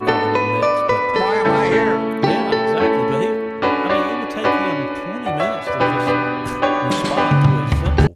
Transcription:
Already playing: A2 B3 D4 F#4 A4
0.07 B3 D4 F#4 A4
0.35 B4
0.63 D5
0.89 B4
1.16 A4
1.44 C#3 A3 C#4 E4 A4
1.71 A3 C#4 E4 A4
2.24 A3 C#4 E4 G4 A4
2.52 A4
2.80 A3 C#4 E4 A4
3.62 C#4 D4 F#4 B4
3.89 D4 F#4 C#5 D5
4.44 C#4 D4 F#4 B4
5.26 D5 F#5
5.40 C#5 E5
5.67 B4 D5
5.80 B2 B3 D4 G4 B4
6.07 B3 D4 G4 B4
6.62 B3 D4 G4 C#5
6.90 snare
7.04 snare
7.17 B3 D4 G4 B4
7.31 high tom
7.44 mid tom
7.72 floor tom
7.86 floor tom
7.98 D2 A2 B3 D4 F#4 A4, kick, closed hi-hat

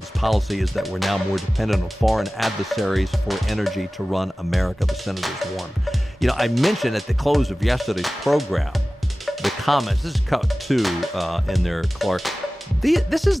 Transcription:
0.15 kick, closed hi-hat
0.26 low woodblock
0.33 kick, closed hi-hat
0.50 closed hi-hat
0.61 kick
0.68 closed hi-hat
0.78 low woodblock
0.85 closed hi-hat
1.03 clap, closed hi-hat
1.20 low woodblock
1.38 closed hi-hat
1.48 kick
1.55 closed hi-hat
1.73 kick, closed hi-hat, low woodblock
1.91 closed hi-hat
2.01 kick
2.08 closed hi-hat
2.18 low woodblock
2.26 closed hi-hat
2.43 clap, closed hi-hat
2.71 low woodblock
2.78 closed hi-hat
2.96 kick, closed hi-hat
3.13 kick, closed hi-hat, low woodblock
3.31 clap, closed hi-hat
3.37 closed hi-hat
3.41 kick, closed hi-hat
3.49 closed hi-hat
3.66 closed hi-hat, low woodblock
4.54 kick, closed hi-hat
4.82 kick, closed hi-hat
4.89 closed hi-hat, low woodblock
4.99 open hi-hat
5.17 open hi-hat
5.24 clap, closed hi-hat
5.41 open hi-hat, low woodblock
5.59 closed hi-hat
5.77 kick
5.87 low woodblock
5.94 kick, closed hi-hat
6.22 kick, closed hi-hat
6.29 closed hi-hat
6.40 open hi-hat, low woodblock
6.57 open hi-hat
6.64 clap, closed hi-hat
6.82 low woodblock
6.99 closed hi-hat
7.10 kick
7.34 kick, closed hi-hat, low woodblock
7.63 kick, closed hi-hat
7.70 closed hi-hat
7.80 open hi-hat, low woodblock
7.98 open hi-hat
8.05 clap, closed hi-hat
8.22 open hi-hat
8.33 low woodblock
8.40 closed hi-hat
8.57 kick
8.75 kick, closed hi-hat, low woodblock
9.03 kick, closed hi-hat
9.10 closed hi-hat
9.20 open hi-hat
9.28 low woodblock
9.38 open hi-hat
9.45 clap, closed hi-hat
9.73 low woodblock
9.80 closed hi-hat
9.84 closed hi-hat
9.86 closed hi-hat
9.91 kick, closed hi-hat
9.95 closed hi-hat
10.15 kick, closed hi-hat
10.43 kick, closed hi-hat
10.50 closed hi-hat, low woodblock
10.61 open hi-hat
10.78 open hi-hat
10.85 clap, closed hi-hat
11.03 open hi-hat, low woodblock
11.20 closed hi-hat
11.38 kick
11.48 low woodblock
11.55 kick, closed hi-hat
11.83 kick, closed hi-hat
11.91 closed hi-hat
12.01 open hi-hat, low woodblock
12.19 open hi-hat
12.26 clap, closed hi-hat
12.43 low woodblock
12.61 closed hi-hat
12.71 kick
12.96 kick, closed hi-hat, low woodblock
13.24 kick, closed hi-hat
13.31 closed hi-hat

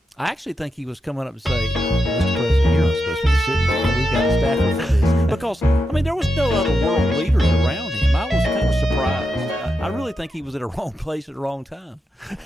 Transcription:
1.46 F#1 C#5
1.75 A#3 E4 G#4 C#5
1.91 A#1
2.05 A#3 E4 G#4 D#5, muted fingered electric bass stroke
2.20 F#2 A#3 E4 G#4 C#5
2.36 A#4
2.49 C#2
2.64 E2 A#3 E4 G#4 C#5
3.24 C#2 A4
3.54 F1
3.68 A#3 E4 G#4 C#5
3.84 F#1 A4
4.13 A#3 E4 G#4 A#4 D#5
4.29 A#1
4.43 A#3 E4 G#4 C#5
4.57 F#2 A#3 E4 G#4 C#5
4.89 C#2
5.02 E2 A#3 E4 G#4 C#5
5.61 C#2 A#3 E4 G#4 C#5
5.92 F1
6.21 F#1 C#5
6.51 A#3 E4 G#4 C#5
6.66 A#1 A#4
6.81 A#3 E4 G#4 D#5
6.96 F#2 A#3 E4 G#4 C#5
7.12 C#5
7.28 C#2
7.41 E2 A#3 E4 G#4 C#5
8.02 C#2
8.30 A#1 E5
8.45 A#3 E4 G#4 C#5 D#5
8.62 B1
8.90 A3 D#4 F#4 D#5
9.05 F#2 A3 F#4 C#5
9.19 A3 D#4 F#4 C#5, muted fingered electric bass stroke
9.34 B2 A3 D#4 F#4 C#5
9.49 A3 F#4 C#5
9.66 D#2
9.79 F#2 A3 D#4 F#4 C#5
10.38 D#2 A3 D#4 F#4 C#5
10.70 A#1

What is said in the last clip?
I actually think he was coming up to say, uh, "Mr. President, you're not supposed to be sitting here. We've got a staffer for this." Because I mean, there was no other world leaders around him. I was kind of surprised. I, I really think he was at a wrong place at the wrong time.